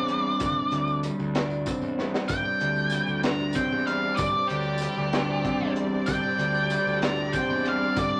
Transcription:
Already playing: E2 G2 C4 D4 D5
0.08 G3, closed hi-hat
0.40 G1 G2, kick, closed hi-hat, tambourine
0.71 D2, closed hi-hat, tambourine
0.88 tambourine
1.03 G3, closed hi-hat, tambourine
1.19 D2, tambourine
1.35 D4, snare, closed hi-hat
1.50 tambourine
1.66 C4, kick, closed hi-hat, tambourine
1.81 E2, tambourine
1.98 G3, snare
2.14 snare
2.28 G1 G2 C4 D4 G4 C5 D5 G5, kick, closed hi-hat, tambourine
2.60 D2, closed hi-hat, tambourine
2.76 tambourine
2.90 G3, closed hi-hat, tambourine
3.07 D2, tambourine
3.23 D4 A#5, snare, closed hi-hat
3.53 C4 G5, kick, closed hi-hat, tambourine
3.72 E2
3.87 G3 F5, closed hi-hat
4.16 G1 G2 D5, kick, closed hi-hat, tambourine
4.48 D2 G4, closed hi-hat, tambourine
4.63 tambourine
4.78 G3, tambourine
4.82 closed hi-hat
4.94 D2, tambourine
5.13 D4, snare, closed hi-hat
5.43 C4, kick, closed hi-hat
5.60 E2
5.76 G3, closed hi-hat
6.06 G1 G2 G5, kick, closed hi-hat, tambourine
6.38 D2, closed hi-hat, tambourine
6.54 tambourine
6.70 G3, closed hi-hat, tambourine
6.86 D2, tambourine
7.02 D4 A#5, snare, closed hi-hat
7.33 C4 G5, kick, closed hi-hat, tambourine
7.49 E2
7.65 G3 F5, closed hi-hat
7.96 G1 G2 D5, kick, closed hi-hat, tambourine

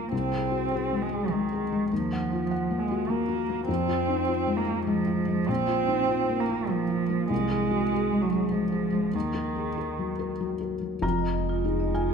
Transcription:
Already playing: A#1 A#3 D#4 F4
0.12 C2 C4
0.32 G#4
0.51 F#4
0.72 G#4
0.92 G#3
1.02 G#3
1.13 G#4
1.31 D#3 G#3
1.52 G#4
1.72 G#3
1.91 D#2 F3
2.13 F#5
2.33 F4
2.51 F#5
2.71 A#3
2.79 G#3
2.91 F#4
3.09 A#3
3.29 F#4
3.49 A#3
3.68 F2 C4
3.88 F4
4.08 D#4
4.28 F4
4.47 G#3
4.57 A#3
4.67 F4
4.86 F3 G#3
5.07 F4
5.28 G#3
5.48 A#1 C4
5.67 F4
5.88 D#4
6.09 F4
6.29 A#3
6.40 A#3
6.49 F4
6.69 F3 A#3
6.90 F4
7.10 A#3
7.29 C2 G#3
7.50 G#4
7.71 F#4
7.92 G#4
8.12 G#3
8.21 F#3
8.32 G#4
8.51 F3 G#3
8.72 G#4
8.92 G#3
9.13 D#2 D#3
9.34 A#4
9.56 G#4
9.78 A#4
9.99 F#3
10.19 A#4
10.40 F#3
10.61 A#4
10.81 F#3
11.02 F1 F2 G#3 F4 A#5
11.18 D#5
11.34 D#5
11.49 F4
11.64 F3 D#4 G#4
11.80 D#5
11.95 F4 G#5
12.10 G#4

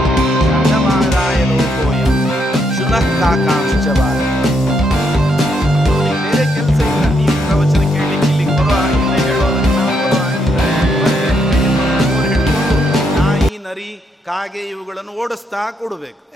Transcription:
Already playing: C3 G3 C4 D#4 G4 C5
0.05 C2, kick
0.17 C3 G3 D#4 G4 C5, kick, crash
0.39 D#2 G3 C4 D#4 G4 C5, kick, snare
0.63 D2 C3 G3 C4 D#4 G4 C5, snare, crash
0.87 C2 D#4 G4 C5, snare
1.01 snare
1.11 C2 C3 G3 C4 D#4 G4, kick, crash
1.35 C2 C3 G3 C4 D#4 G4, kick
1.58 C3 G3 C4 D#4 G4, snare, open hi-hat
1.82 C2 C3 G3, kick
1.93 F5
2.05 C3 G3 C4 D#4 G4, kick, open hi-hat
2.09 G5
2.25 F5
2.30 C3 G3 C4
2.40 G5
2.53 C3 G3 C4 D#4 G4 F5, snare, open hi-hat
2.71 G5
2.77 C3 G3
2.87 G2 G5, kick
3.00 A1 C3 G3 C4 D#4 G4, kick, open hi-hat
3.24 G2 C3 G3 C4 D#4 G4, kick
3.48 C3 G3 C4 D#4 G4, snare, open hi-hat
3.71 C2 C3 G3 C4 D#4 G4, kick
3.96 C2 C3 G3 C4 D#4 G4, kick, open hi-hat
4.20 C3 G3 C4
4.42 C3 G3 C4 D#4 G4, snare, open hi-hat
4.67 C3 G3 C4 D#4 G4 F5
4.79 C2, kick
4.83 C5
4.90 G1 G2 D3 G3 A#3 D4 G4 F5, kick, open hi-hat
5.04 F5
5.14 G1 G2 D3 G3 A#3 D4 G4 C5, kick
5.29 F5
5.38 G2 D3 G3 A#3 D4 G4 F5, snare, open hi-hat
5.53 C5
5.62 G1 G2 D3 G3 A#3 D4 G4 F5, kick
5.76 F5
5.85 G2 D3 G3 A#3 D4 G4 C5, kick, open hi-hat
6.01 F5
6.09 G2 D3 G3 G5
6.32 G2 D3 G3 A#3 D4 G4, snare, open hi-hat
6.56 G2 D3 G3 A#3 D4 G4
6.68 D2, kick
6.79 F1 G2 D3 G3 A#3 D4 G4, kick, open hi-hat
7.03 D2 G2 D3 G3 A#3 D4 G4, kick
7.27 G2 D3 G3 A#3 D4 G4, snare, open hi-hat
7.51 G1 G2 D3 G3 A#3 D4 G4, kick
7.75 G1 G2 D3 G3 A#3 D4 G4, kick, open hi-hat
7.98 G2 D3 G3
8.22 G2 D3 G3 A#3 D4 G4, snare, open hi-hat
8.46 G2 D3 G3 A#3 D4 G4 F5
8.58 G1 C5, kick
8.69 C2 C3 G3 C4 D#4 G4 C5 F5, kick, open hi-hat
8.84 F5
8.93 C2 C3 G3 C4 D#4 G4 C5, kick
9.08 F5
9.16 C3 G3 C4 D#4 G4 F5, snare, open hi-hat
9.31 C5
9.40 C2 C3 G3 C4 D#4 G4 F5, kick
9.54 F5
9.64 C3 G3 C4 D#4 G4 C5, kick, open hi-hat
9.79 F5
9.88 C3 G3 C4 G5
10.10 C3 G3 C4 D#4 G4, snare, open hi-hat
10.34 C3 G3 C4 D#4 G4
10.47 G2, kick
10.58 A1 C3 G3 C4 D#4 G4 G5 A#5, kick, open hi-hat
10.81 G2 C3 G3 C4 D#4 G4 G5 A#5, kick
11.04 C3 G3 C4 D#4 G4 G5 A#5, snare, open hi-hat
11.29 C2 C3 G3 D#5 G5, kick
11.52 C2 C3 G3 C4 D#4 G4 D#5 G5, kick, open hi-hat
11.76 C3 G3 C4 D#5 G5
11.99 C3 G3 C4 G5, snare, open hi-hat
12.23 C3 G3 C4 D#4 G4
12.35 C2, kick
12.46 G1 G2 D3 G3 A#3 D4 G4 A#4, kick, open hi-hat
12.69 G1 G2 D3 G3 A#3 D4 G4, kick
12.94 G2 D3 G3 A#3 D4 G4, snare, open hi-hat
13.17 G1 G2 D3, kick
13.41 G2 D3 G3 A#3 D4 G4, kick, open hi-hat

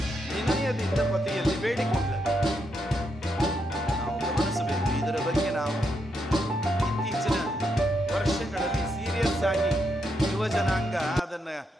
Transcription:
0.00 D2
0.29 D2 D3 A3 C4 F#4, snare, ride
0.47 A2 A5, kick, snare, ride
0.79 F#2 D3 A3 C4 F#4, snare, ride
0.92 A2 C#5, kick, ride
0.97 D5, snare
1.27 C3 D3 A3 C4 F#4, snare, ride
1.45 B2, kick, snare, ride
1.76 A2 D3 A3 C4 F#4 F5, snare, ride
1.90 G1 F#5, kick, ride
1.95 G5, snare
2.25 G1 G3 D4 F4 B4 D5 F5, snare, ride
2.42 D2, kick, snare, ride
2.73 B1 G3 D4 F4 B4, snare, ride
2.91 D2, kick, snare, ride
3.22 F2 G3 D4 F4 B4, snare, ride
3.38 E2 G#5, kick, snare, ride
3.42 A5
3.58 G5
3.70 D2 G3 D4 F4 B4, snare, ride
3.74 A5
3.87 D2 G#5, kick, snare, ride
3.92 A5
4.07 F5
4.19 D2 D3 A3 C4 F#4 A5, snare, ride
4.34 A2 G#5, kick, ride
4.39 A5, snare
4.56 F5
4.67 F#2 D3 A3 C4 F#4 A5, snare, ride
4.82 A2 G#5, kick, ride
4.86 A5, snare
5.02 F5
5.16 C3 D3 A3 C4 F#4 A5, snare, ride
5.34 B2 D5, kick, snare, ride
5.65 A2 D3 A3 C4 F#4, snare, ride
5.83 D2, kick, snare, ride
6.13 D2 D3 A3 C4 F#4, snare, ride
6.31 A2 C6, kick, snare, ride
6.50 A5
6.62 F#2 D3 A3 C4 F#4 F5, snare, ride
6.79 A2 C6, kick, snare, ride
6.98 A5
7.11 C3 D3 A3 C4 F#4 F5, snare, ride
7.27 B2 B5, kick, snare, ride
7.31 C6
7.46 A5
7.59 A2 D3 A3 C4 F#4 F5, snare, ride
7.77 G1 D5, kick, snare, ride
8.08 G1 G3 D4 F4 B4, snare, ride
8.25 D2, kick, snare, ride
8.55 B1 G3 D4 F4 B4 F#5, snare, ride
8.60 G5
8.74 D2, kick, snare, ride
9.05 F2 G3 D4 F4 B4, snare, ride
9.23 E2 F5, kick, snare, ride
9.42 D5
9.54 E2 G3 D4 F4 B4 C#5, snare, ride
9.58 D5
9.71 D2, kick, snare, ride
10.03 D2 D3 A3 C4 F#4, snare, ride
10.20 A2, kick, snare, ride
10.49 F#2 D3 A3 C4 F#4 E5, snare, ride
10.54 F5
10.68 A2, kick, snare, ride
10.99 C3 D3 A3 C4 F#4, snare, ride
11.16 ride

